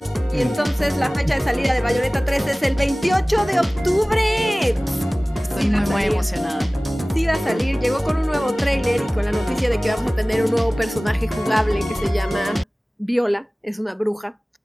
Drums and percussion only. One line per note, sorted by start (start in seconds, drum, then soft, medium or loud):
0.05 closed hi-hat soft
0.05 tambourine medium
0.05 shaker medium
0.16 kick loud
0.16 closed hi-hat medium
0.16 tambourine soft
0.16 high conga medium
0.16 shaker medium
0.30 closed hi-hat soft
0.30 shaker soft
0.40 open hi-hat loud
0.40 tambourine medium
0.40 low conga medium
0.55 closed hi-hat soft
0.55 tambourine medium
0.55 high conga medium
0.55 shaker medium
0.65 kick loud
0.65 snare loud
0.65 closed hi-hat medium
0.65 tambourine soft
0.65 shaker medium
0.80 closed hi-hat soft
0.80 shaker soft
0.89 open hi-hat loud
0.89 tambourine loud
1.03 closed hi-hat soft
1.03 tambourine medium
1.03 high conga medium
1.03 low conga medium
1.03 shaker medium
1.15 kick loud
1.15 closed hi-hat medium
1.15 tambourine soft
1.15 shaker medium
1.29 closed hi-hat soft
1.29 shaker soft
1.40 kick medium
1.40 open hi-hat loud
1.40 tambourine medium
1.40 high conga medium
1.53 closed hi-hat soft
1.53 tambourine medium
1.53 shaker medium
1.64 kick loud
1.64 snare loud
1.64 closed hi-hat medium
1.64 shaker medium
1.79 closed hi-hat soft
1.79 high conga medium
1.79 shaker soft
1.89 open hi-hat loud
1.89 tambourine loud
1.89 low conga medium
2.03 closed hi-hat soft
2.03 tambourine medium
2.03 shaker medium
2.14 kick loud
2.14 closed hi-hat medium
2.14 tambourine soft
2.14 high conga medium
2.14 shaker medium
2.28 open hi-hat medium
2.28 shaker soft
2.38 snare medium
2.38 open hi-hat loud
2.38 tambourine loud
2.38 low conga loud
2.52 snare medium
2.52 closed hi-hat soft
2.52 tambourine medium
2.52 high conga medium
2.52 shaker medium
2.64 kick loud
2.64 snare medium
2.64 closed hi-hat medium
2.64 shaker medium
2.78 snare medium
2.78 closed hi-hat soft
2.78 shaker soft
2.88 open hi-hat loud
2.88 tambourine loud
3.03 snare medium
3.03 closed hi-hat soft
3.03 tambourine medium
3.03 high conga loud
3.03 low conga medium
3.03 shaker medium
3.13 kick loud
3.13 closed hi-hat medium
3.13 tambourine soft
3.13 shaker medium
3.28 closed hi-hat soft
3.28 shaker soft
3.38 open hi-hat loud
3.38 tambourine medium
3.38 high conga medium
3.52 closed hi-hat soft
3.52 tambourine medium
3.52 shaker medium
3.63 kick loud
3.63 snare loud
3.63 closed hi-hat medium
3.63 shaker medium
3.77 closed hi-hat soft
3.77 high conga medium
3.77 shaker soft
3.88 open hi-hat loud
3.88 tambourine medium
4.01 closed hi-hat soft
4.01 tambourine medium
4.01 shaker medium
4.12 kick loud
4.12 closed hi-hat loud
4.12 tambourine soft
4.12 high conga loud
4.12 shaker medium
4.26 closed hi-hat soft
4.26 shaker soft
4.37 open hi-hat loud
4.37 tambourine loud
4.37 low conga loud
4.51 closed hi-hat soft
4.51 tambourine medium
4.51 high conga medium
4.51 shaker medium
4.62 kick loud
4.62 snare loud
4.62 closed hi-hat loud
4.62 tambourine soft
4.62 shaker medium
4.76 closed hi-hat soft
4.76 shaker soft
4.87 open hi-hat loud
4.87 tambourine medium
5.01 closed hi-hat soft
5.01 tambourine medium
5.01 high conga medium
5.01 low conga medium
5.01 shaker medium
5.12 kick loud
5.12 closed hi-hat medium
5.12 shaker medium
5.26 closed hi-hat soft
5.26 shaker soft
5.36 kick medium
5.36 open hi-hat loud
5.36 tambourine medium
5.36 high conga loud
5.50 closed hi-hat soft
5.50 tambourine medium
5.50 shaker medium
5.61 kick loud
5.61 snare loud
5.61 closed hi-hat medium
5.61 tambourine soft
5.61 shaker medium
5.75 closed hi-hat soft
5.75 high conga medium
5.75 shaker soft
5.86 open hi-hat loud
5.86 tambourine loud
6.00 closed hi-hat soft
6.00 tambourine medium
6.00 shaker medium
6.11 kick loud
6.11 closed hi-hat medium
6.11 tambourine soft
6.11 high conga medium
6.11 shaker medium
6.25 closed hi-hat soft
6.25 shaker soft
6.35 open hi-hat loud
6.35 tambourine medium
6.35 low conga medium
6.50 snare soft
6.50 closed hi-hat soft
6.50 tambourine soft
6.50 high conga medium
6.50 shaker medium
6.60 kick loud
6.60 snare loud
6.60 closed hi-hat loud
6.60 tambourine soft
6.60 shaker medium
6.75 closed hi-hat soft
6.75 shaker soft
6.85 open hi-hat loud
6.85 tambourine medium
6.99 closed hi-hat soft
6.99 tambourine medium
6.99 high conga loud
6.99 low conga medium
6.99 shaker medium
7.10 kick loud
7.10 closed hi-hat medium
7.10 tambourine soft
7.10 shaker medium
7.24 closed hi-hat soft
7.24 shaker soft
7.35 open hi-hat loud
7.35 tambourine medium
7.35 high conga loud
7.49 closed hi-hat soft
7.49 tambourine soft
7.49 shaker medium
7.59 kick loud
7.59 snare loud
7.59 closed hi-hat medium
7.59 tambourine soft
7.59 shaker medium
7.73 closed hi-hat soft
7.73 high conga medium
7.73 shaker soft
7.84 open hi-hat loud
7.84 tambourine loud
7.99 closed hi-hat soft
7.99 tambourine medium
7.99 shaker medium
8.09 kick loud
8.09 closed hi-hat medium
8.09 tambourine soft
8.09 high conga medium
8.09 shaker medium
8.23 closed hi-hat soft
8.23 shaker soft
8.34 open hi-hat loud
8.34 tambourine medium
8.34 low conga medium
8.48 closed hi-hat soft
8.48 tambourine medium
8.48 high conga medium
8.48 shaker medium
8.59 kick loud
8.59 snare loud
8.59 closed hi-hat medium
8.59 tambourine soft
8.59 shaker medium
8.73 closed hi-hat soft
8.73 shaker soft
8.84 open hi-hat loud
8.84 tambourine medium
8.98 closed hi-hat soft
8.98 tambourine soft
8.98 high conga loud
8.98 low conga medium
8.98 shaker medium
9.08 kick loud
9.08 closed hi-hat medium
9.08 tambourine soft
9.08 shaker medium
9.23 closed hi-hat soft
9.23 shaker soft
9.33 kick medium
9.33 open hi-hat loud
9.33 tambourine medium
9.33 high conga medium
9.47 closed hi-hat soft
9.47 tambourine medium
9.47 shaker medium
9.58 kick loud
9.58 snare loud
9.58 closed hi-hat medium
9.58 shaker medium
9.72 closed hi-hat soft
9.72 high conga medium
9.72 shaker soft
9.83 open hi-hat loud
9.83 tambourine medium
9.97 closed hi-hat soft
9.97 tambourine medium
9.97 shaker medium
10.07 kick loud
10.07 closed hi-hat medium
10.07 tambourine soft
10.07 high conga medium
10.07 shaker medium
10.22 closed hi-hat soft
10.22 shaker soft
10.32 open hi-hat loud
10.32 tambourine medium
10.32 low conga medium
10.46 snare soft
10.46 closed hi-hat soft
10.46 tambourine soft
10.46 high conga medium
10.46 shaker medium
10.57 kick loud
10.57 snare loud
10.57 closed hi-hat medium
10.57 tambourine soft
10.57 shaker medium
10.71 closed hi-hat soft
10.71 shaker soft
10.82 open hi-hat loud
10.82 tambourine medium
10.96 closed hi-hat soft
10.96 tambourine soft
10.96 high conga loud
10.96 low conga medium
10.96 shaker medium
11.07 kick loud
11.07 closed hi-hat medium
11.07 tambourine soft
11.07 shaker medium
11.21 closed hi-hat soft
11.21 shaker soft
11.31 open hi-hat loud
11.31 tambourine medium
11.31 high conga medium
11.46 closed hi-hat soft
11.46 tambourine medium
11.46 shaker medium
11.56 kick loud
11.56 snare loud
11.56 closed hi-hat medium
11.56 shaker medium
11.70 closed hi-hat soft
11.70 high conga medium
11.70 shaker soft
11.81 open hi-hat loud
11.81 tambourine medium
11.95 closed hi-hat soft
11.95 tambourine soft
11.95 shaker medium
12.06 kick loud
12.06 closed hi-hat medium
12.06 tambourine soft
12.06 high conga medium
12.06 shaker medium
12.20 closed hi-hat soft
12.20 shaker soft
12.31 open hi-hat loud
12.31 tambourine medium
12.31 low conga medium
12.45 closed hi-hat soft
12.45 tambourine medium
12.45 high conga medium
12.45 shaker medium
12.55 kick loud
12.55 snare loud
12.55 closed hi-hat medium
12.55 shaker medium